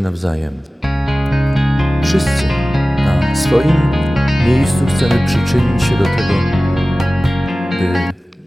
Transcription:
0.84 C#2 C#3
1.08 C#2 G#3
1.31 C#2 D#4
1.55 C#2 G#3
1.79 C#2 F3
2.02 D#2 G#3
2.26 C#2 C#4
2.39 D#4
2.50 B1 F3
2.74 C#2 C#3
2.97 C#2 G#3
3.21 C#2 D#4
3.45 C#2 G#3
3.69 C#2 F3
3.92 D#2 G#3
4.16 C#2 C#4
4.28 D#4
4.40 F1 F3
4.63 F#1 F#2, cajon bass
4.87 F#1 G#3, cajon slap
4.99 A#3
5.11 F#1 C#4, cajon slap
5.34 F#1 A#3, cajon bass
5.58 F#1 F3, cajon bass, cajon slap
5.82 G#1 A#3, cajon bass
6.05 F#1 B3, cajon slap
6.18 C#4
6.29 F1 F3, cajon slap
6.53 F#1 F#2, cajon slap
6.76 F#1 A#3, cajon slap
7.00 F#1 C#4, cajon slap
7.24 F#1 A#3, cajon bass
7.48 F3
7.71 A#3
7.95 C#4

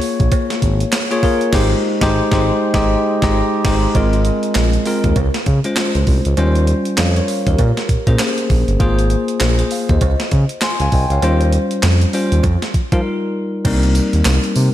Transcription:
Already playing: A#3 F4 G#4 C#5
0.02 open hi-hat
0.20 A#1, kick, closed hi-hat
0.32 kick, closed hi-hat, cowbell
0.50 snare, closed hi-hat
0.62 G#1, kick, closed hi-hat
0.80 closed hi-hat
0.92 snare, clap, closed hi-hat, cowbell
1.11 A#3 F4 G#4 C#5, closed hi-hat
1.23 A#3 F4 G#4 A#4, kick, open hi-hat
1.41 closed hi-hat
1.53 G#1 G#3 D#4 G4 C5, kick, snare, crash
2.01 G#1 G#3 D#4 G4 C5, kick, snare
2.32 G#1 G#3 D#4 G4 C5, kick, snare
2.74 G#1 G#3 D#4 G4 D#5, kick, snare
3.22 G#1 G#3 D#4 G4 D#5, kick, snare
3.65 G#1 G#3 D#4 G4 C5, kick, snare, crash
3.95 G#1 G#3 C4 F4 A#4, kick, closed hi-hat, cowbell
4.13 closed hi-hat
4.25 closed hi-hat
4.43 closed hi-hat
4.55 A#1, snare, clap, closed hi-hat, cowbell
4.73 closed hi-hat
4.86 G#3 C4 F4 A#4, open hi-hat
5.04 D#2, kick, closed hi-hat
5.16 C#2, kick, closed hi-hat, cowbell
5.34 snare, closed hi-hat
5.46 C#3, kick, closed hi-hat
5.64 G#3 C#4 F4 C5, closed hi-hat
5.76 snare, clap, closed hi-hat, cowbell
5.95 C#2, closed hi-hat
6.07 C2, kick, open hi-hat
6.25 C#2, closed hi-hat
6.37 D#2 G3 C#4 F4 C5, closed hi-hat, cowbell
6.55 closed hi-hat
6.67 closed hi-hat
6.85 closed hi-hat
6.97 F2 C#5 F5, snare, clap, closed hi-hat, cowbell
7.16 A#4 C#5, closed hi-hat
7.28 open hi-hat
7.47 D#2 G4 A#4, kick, closed hi-hat
7.58 A#2, kick, closed hi-hat, cowbell
7.77 snare, closed hi-hat
7.89 A#2, kick, closed hi-hat
8.07 A#2 A#3 C#4 G#4 C5, kick, closed hi-hat
8.19 snare, clap, closed hi-hat, cowbell
8.38 closed hi-hat
8.50 A#1, kick, open hi-hat
8.68 G1, closed hi-hat
8.80 G#1 A#3 F4 G#4 C5, kick, closed hi-hat, cowbell
8.99 closed hi-hat
9.10 closed hi-hat
9.28 closed hi-hat
9.40 A#1, snare, clap, closed hi-hat, cowbell
9.59 G#4 C5, closed hi-hat
9.71 F5, open hi-hat
9.89 D#2 C5 D#5, kick, closed hi-hat
10.01 C#2, kick, closed hi-hat, cowbell
10.20 snare, closed hi-hat
10.31 C#3, kick, closed hi-hat
10.49 closed hi-hat
10.61 G#5 C6, snare, clap, closed hi-hat, cowbell
10.80 C#2 F5 G#5, closed hi-hat
10.92 C2 D#5 G5, kick, open hi-hat
11.10 C#2 C#5 F5, closed hi-hat
11.22 D#2 G3 C#4 F4 C5, closed hi-hat, cowbell
11.41 closed hi-hat
11.52 closed hi-hat
11.71 closed hi-hat
11.83 F2, snare, clap, closed hi-hat, cowbell
12.01 closed hi-hat
12.13 G3 C#4 F4 C5, open hi-hat
12.32 D#2, closed hi-hat
12.43 F2, kick, closed hi-hat, cowbell
12.62 snare, closed hi-hat
12.74 F3, kick, closed hi-hat
12.92 F3 G3 D#4 F4 A#4, kick, closed hi-hat
13.65 C2 G3 A#3 C4 D#4 A#4, kick, closed hi-hat, crash, cowbell
13.83 closed hi-hat
13.95 closed hi-hat, tambourine
14.13 D#2, closed hi-hat
14.25 C2, snare, clap, closed hi-hat, tambourine, cowbell
14.44 closed hi-hat
14.56 C3, open hi-hat, tambourine

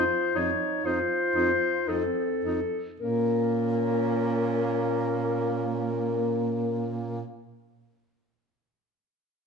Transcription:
Already playing: F4 C5
0.34 F2 D#4 C#5
0.83 F2 D#4 F4 C5
1.34 F2 D#4
1.87 F2 C4 D#4 A4
2.44 F2 D#4
3.00 A#2 A#3 C#4 A#4

